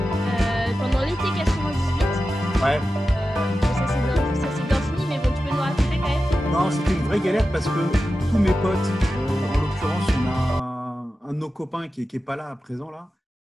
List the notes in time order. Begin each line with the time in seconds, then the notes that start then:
Already playing: G3 B3 F4 G4 A4 F5 A5 B5
0.00 muted clean electric guitar stroke
0.11 G2 B3 F4 A4 E5, open hi-hat, muted conga
0.25 B3 F4 A4 D5, high conga
0.38 G1 B3 F4 A4 D5, kick, snare, closed hi-hat
0.53 muted clean electric guitar stroke, low conga
0.65 G2, muted clean electric guitar stroke, open hi-hat, low conga
0.80 B3 F4 A4 D5
0.92 G1, kick, closed hi-hat, muted conga
1.07 muted clean electric guitar stroke, snare
1.19 G2 B3 F4 A4 D5, open hi-hat, muted conga
1.34 muted clean electric guitar stroke, high conga
1.46 G1, muted clean electric guitar stroke, kick, snare, closed hi-hat, muted conga
1.61 muted clean electric guitar stroke, high conga
1.73 F1, open hi-hat, low conga
1.88 muted clean electric guitar stroke
1.99 G1 G3 B3 F4 G4 A4 D5, kick, closed hi-hat
2.14 muted clean electric guitar stroke, high conga
2.27 G2 B3 F4 A4 E5, open hi-hat, muted conga
2.42 B3 F4 A4 D5, high conga
2.53 G1 B3 F4 A4 D5, kick, snare, closed hi-hat
2.69 muted clean electric guitar stroke, low conga
2.81 G2, muted clean electric guitar stroke, open hi-hat, muted conga, low conga
2.96 B3 F4 A4 D5
3.08 G1, kick, closed hi-hat
3.22 muted clean electric guitar stroke
3.35 G2 B3 F4 A4 B4 D5, open hi-hat, muted conga
3.50 muted clean electric guitar stroke, high conga
3.62 B1 D5 F5 A5, muted clean electric guitar stroke, kick, snare, closed hi-hat, muted conga
3.75 B3 F4 A4 D5 F5, high conga
3.88 C2 B4 D5 G5, open hi-hat, muted conga, low conga
4.03 G4 B4, muted clean electric guitar stroke
4.14 D2 F3 C4 D4 F4 A4 D5 A5 C6, kick, closed hi-hat
4.30 muted clean electric guitar stroke, high conga
4.42 D3 C4 F4 A4 E5, open hi-hat
4.56 C4 F4 A4 D5, high conga
4.69 D2 C4 F4 A4 D5, kick, snare, closed hi-hat, muted conga
4.84 muted clean electric guitar stroke, low conga
4.96 D3, muted clean electric guitar stroke, open hi-hat, low conga
5.11 C4 F4 A4 D5
5.24 D2, kick, closed hi-hat, muted conga
5.38 muted clean electric guitar stroke
5.50 D3 C4 F4 A4 D5, open hi-hat, muted conga
5.65 muted clean electric guitar stroke, high conga
5.77 B1, muted clean electric guitar stroke, kick, snare, closed hi-hat, muted conga
5.91 muted clean electric guitar stroke, high conga
6.03 C2 C4 F4 A4 D5, open hi-hat, muted conga, low conga
6.18 C4 F4 A4 D5
6.30 D2 F3 C4 D4 F4 A4 D5 G5, kick, closed hi-hat, muted conga
6.46 muted clean electric guitar stroke, high conga
6.59 D3 C4 F4 A4 E5, open hi-hat, muted conga
6.73 C4 F4 A4 D5, high conga
6.85 D2 C4 F4 A4 D5, kick, snare, closed hi-hat, muted conga
6.99 muted clean electric guitar stroke, low conga
7.12 D3, muted clean electric guitar stroke, open hi-hat, low conga
7.27 C4 F4 A4 D5
7.40 D2, kick, closed hi-hat, muted conga
7.54 muted clean electric guitar stroke, snare
7.65 D3 F3 C4 D4 F4 A4 D5, open hi-hat
7.80 muted clean electric guitar stroke, high conga
7.93 G1 C4 F4 A4 D5, kick, snare, closed hi-hat
8.07 muted clean electric guitar stroke, high conga
8.20 F1, muted clean electric guitar stroke, open hi-hat, muted conga, low conga
8.35 C4 F4 A4 D5
8.46 G1 G3 B3 F4 G4 A4 D5 F5 A5 B5, kick, closed hi-hat, muted conga
8.62 muted clean electric guitar stroke, high conga
8.74 G2 B3 F4 A4 E5, open hi-hat, muted conga
8.89 B3 F4 A4 D5, high conga
9.00 G1 B3 F4 A4 D5, kick, snare, closed hi-hat, muted conga
9.15 muted clean electric guitar stroke, low conga
9.28 G2, muted clean electric guitar stroke, open hi-hat, muted conga, low conga
9.43 B3 F4 A4 D5
9.54 G1, kick, closed hi-hat
9.70 muted clean electric guitar stroke, snare
9.81 G2 B3 F4 A4 D5, open hi-hat, muted conga
9.95 muted clean electric guitar stroke, high conga
10.07 G1 B3 F4 A4 D5, kick, snare, closed hi-hat, muted conga
10.22 muted clean electric guitar stroke, high conga
10.34 F1, muted clean electric guitar stroke, open hi-hat, muted conga, low conga
10.49 B3 F4 A4 D5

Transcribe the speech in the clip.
euh, pendant l'été 98. Ouais. Euh, bon ça c'est bien, ça c'est bien fini, mais bon tu peux nous raconter quand même? Non, c'était une vraie galère parce que tous mes potes, euh, en l'occurrence, on a un de nos copains qui n'est pas là à présent, là.